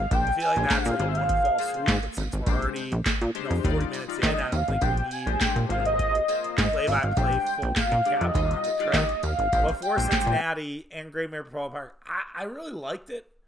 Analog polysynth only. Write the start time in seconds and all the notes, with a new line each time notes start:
0.12 G#3 D4 G4 C5
0.57 G#3 D4 G4 C5
1.00 A#3 F4 G#4 C5
1.59 A#3 F4 G#4 C5
2.47 G#3 D4 G4 C5
3.35 G#3 D4 G4 C5
3.64 G3 D#4 F4 D5
4.08 G3 D#4 F4 D5
4.81 G#3 D4 G4 C5
5.26 G#3 D4 G4 C5
5.69 A#3 F4 G#4 C5
6.28 A#3 F4 G#4 C5
7.17 G#3 D4 G4 C5
8.05 G#3 D4 G4 D5
8.35 G3 D#4 F4 D#5
8.80 G3 D#4 F4 D5
9.53 G#3 D4 G4 C5
9.98 G#3 D4 G4 C5